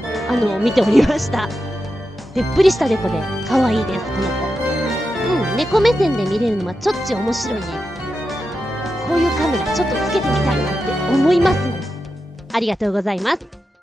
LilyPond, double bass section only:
\new Staff \with { instrumentName = "Double bass section" } { \clef bass \time 2/4 \key g \minor \tempo 4 = 106 ees,4 d,4 | g,,4. r8 | c,8 bes,,16 r16 a,,8 g,,8 | fis,,8 d,16 r16 c,4 |
ees,4 c,4 | d,4 a,,4 | g,,4 d,4 | d,4 a,,4 |
ees,4 c,4 | d,4 d,4 | g,,8 r4. | }